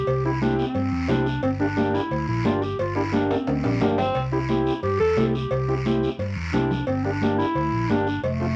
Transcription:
0.00 0.23 G4 loud
0.07 0.62 C2 medium
0.07 cowbell loud
0.07 high conga soft
0.07 long guiro medium
0.25 0.31 C4 medium
0.25 0.31 E4 medium
0.25 0.41 E4 medium
0.25 0.31 G4 medium
0.41 0.65 C4 medium
0.41 0.57 D4 medium
0.41 0.65 E4 medium
0.41 0.66 G4 medium
0.41 high conga medium
0.41 short guiro medium
0.58 1.06 C4 medium
0.58 short guiro medium
0.74 0.88 G2 medium
0.74 cowbell medium
0.74 high conga soft
0.74 long guiro medium
0.92 1.06 E2 medium
1.08 1.36 C2 loud
1.08 1.27 C4 medium
1.08 1.41 D4 loud
1.08 1.27 E4 medium
1.08 1.27 G4 medium
1.08 high conga medium
1.08 low conga medium
1.08 low timbale medium
1.08 short guiro medium
1.26 short guiro medium
1.42 1.97 G1 medium
1.42 1.51 C4 loud
1.42 cowbell loud
1.42 high conga soft
1.42 long guiro medium
1.59 1.66 A#3 medium
1.59 1.66 D4 medium
1.59 1.96 D4 medium
1.59 1.66 G4 medium
1.76 2.01 A#3 medium
1.76 2.01 D4 medium
1.76 2.01 G4 medium
1.76 high conga medium
1.76 short guiro medium
1.94 2.28 E4 medium
1.94 short guiro medium
2.11 2.25 D2 medium
2.11 cowbell medium
2.11 high conga soft
2.11 long guiro medium
2.28 2.42 A#1 medium
2.28 2.44 E4 medium
2.44 2.72 G1 medium
2.44 2.63 A#3 medium
2.44 2.63 D4 medium
2.44 2.64 F4 medium
2.44 2.63 G4 medium
2.44 high conga medium
2.44 low timbale medium
2.44 short guiro medium
2.62 2.79 G4 medium
2.62 short guiro medium
2.79 3.34 G1 medium
2.79 2.95 F4 medium
2.79 cowbell loud
2.79 high conga soft
2.79 long guiro medium
2.95 3.02 A#3 medium
2.95 3.02 D4 medium
2.95 3.12 E4 medium
2.95 3.02 G4 medium
3.12 3.37 A#3 medium
3.12 3.37 D4 medium
3.12 3.33 D4 medium
3.12 3.37 G4 medium
3.12 high conga medium
3.12 short guiro medium
3.31 3.82 C4 medium
3.31 high timbale loud
3.31 short guiro medium
3.47 3.61 D2 medium
3.47 cowbell medium
3.47 high conga soft
3.47 high timbale medium
3.47 long guiro medium
3.64 3.78 A#1 medium
3.64 3.82 G3 medium
3.64 high timbale medium
3.80 4.09 G1 medium
3.80 3.99 A#3 medium
3.80 3.97 A#3 loud
3.80 3.99 D4 medium
3.80 3.99 G4 medium
3.80 high conga medium
3.80 low conga medium
3.80 low timbale medium
3.80 short guiro medium
3.98 4.22 C4 loud
3.98 low conga medium
3.98 low timbale loud
3.98 short guiro medium
4.15 4.69 C2 medium
4.15 cowbell loud
4.15 high conga soft
4.15 long guiro medium
4.32 4.38 C4 medium
4.32 4.38 E4 medium
4.32 4.80 E4 medium
4.32 4.39 G4 medium
4.49 4.73 C4 medium
4.49 4.73 E4 medium
4.49 4.73 G4 medium
4.49 high conga medium
4.49 short guiro medium
4.67 short guiro medium
4.83 4.97 G2 loud
4.83 4.99 G4 loud
4.83 cowbell medium
4.83 high conga soft
4.83 long guiro medium
5.00 5.14 E2 medium
5.00 5.25 A4 loud
5.16 5.44 C2 loud
5.16 5.35 C4 medium
5.16 5.35 E4 medium
5.16 5.35 G4 medium
5.16 high conga medium
5.16 low timbale medium
5.16 short guiro medium
5.28 5.36 A4 medium
5.34 5.85 G4 medium
5.34 short guiro medium
5.50 6.05 C2 medium
5.50 cowbell loud
5.50 high conga soft
5.50 long guiro medium
5.68 5.74 C4 medium
5.68 5.74 E4 medium
5.68 5.75 G4 medium
5.85 6.09 C4 medium
5.85 6.10 E4 medium
5.85 6.10 G4 medium
5.85 high conga medium
5.85 short guiro medium
6.03 short guiro medium
6.19 6.33 G2 loud
6.19 cowbell medium
6.19 high conga soft
6.19 long guiro medium
6.36 6.50 E2 medium
6.53 6.80 C2 medium
6.53 6.71 C4 medium
6.53 6.85 D4 loud
6.53 6.71 E4 medium
6.53 6.72 G4 medium
6.53 high conga medium
6.53 low conga medium
6.53 short guiro medium
6.71 low conga medium
6.71 short guiro medium
6.87 7.42 G1 medium
6.87 7.05 C4 medium
6.87 cowbell loud
6.87 high conga soft
6.87 long guiro medium
7.04 7.11 A#3 medium
7.04 7.38 D4 loud
7.04 7.11 D4 medium
7.04 7.11 G4 medium
7.21 7.46 A#3 medium
7.21 7.46 D4 medium
7.21 7.46 G4 medium
7.21 high conga medium
7.21 short guiro medium
7.38 7.91 E4 loud
7.38 short guiro medium
7.55 7.69 D2 loud
7.55 cowbell medium
7.55 high conga soft
7.55 long guiro medium
7.72 7.86 A#1 medium
7.89 8.16 G1 medium
7.89 8.07 A#3 medium
7.89 8.23 D4 loud
7.89 8.07 D4 medium
7.89 8.08 G4 medium
7.89 high conga medium
7.89 short guiro medium
8.07 short guiro medium
8.23 8.56 F1 medium
8.23 8.56 A3 medium
8.23 cowbell loud
8.23 high conga soft
8.23 long guiro medium
8.40 8.46 A3 medium
8.40 8.46 C4 medium
8.40 8.47 F4 medium

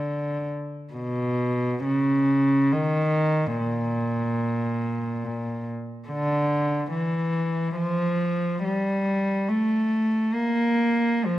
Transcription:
0.00 0.45 D3 soft
0.93 1.80 B2 soft
1.84 2.72 C#3 medium
2.73 3.59 D#3 medium
3.59 5.64 A#2 medium
6.08 6.87 D3 medium
6.91 7.77 E3 medium
7.76 8.63 F3 medium
8.64 9.48 G3 medium
9.48 10.35 A3 soft
10.34 11.26 A#3 medium
11.25 11.38 F3 soft

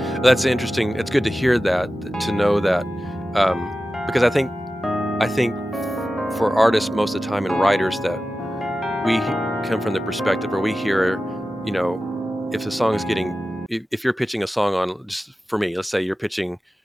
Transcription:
0.00 1.16 G#4 medium
0.00 1.15 F5 medium
0.27 1.01 G3 medium
1.21 1.95 D#3 medium
2.14 4.80 F3 medium
2.14 3.45 G#5 medium
3.04 4.84 F4 soft
3.49 3.92 G5 medium
3.94 4.80 F5 medium
4.84 7.46 G#3 medium
4.84 5.69 D#5 medium
5.72 7.49 C4 soft
5.72 5.95 C#5 medium
5.98 6.18 A#4 medium
6.18 7.02 C5 medium
7.49 8.38 C#4 medium
7.49 8.57 G#5 loud
8.39 9.25 C#4 soft
8.39 9.25 F4 medium
8.61 8.84 F5 medium
8.82 9.06 G5 loud
9.05 9.28 D#5 medium
9.27 10.17 A#3 medium
9.27 10.15 C#4 soft
9.27 10.15 F4 soft
9.27 10.15 F5 medium
10.19 11.98 C4 medium
10.19 11.98 C5 medium
11.11 11.98 F4 soft
11.11 11.99 G#4 soft
12.01 12.90 C4 medium
12.01 12.89 E4 soft
12.01 12.89 G4 soft
12.92 13.66 F3 medium
12.92 13.66 G#5 medium

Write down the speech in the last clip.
That's interesting. It's good to hear that to know that. Um, because I think I think for artists most of the time and writers that we come from the perspective or we hear, you know, if the song is getting if you're pitching a song on just for me, let's say you're pitching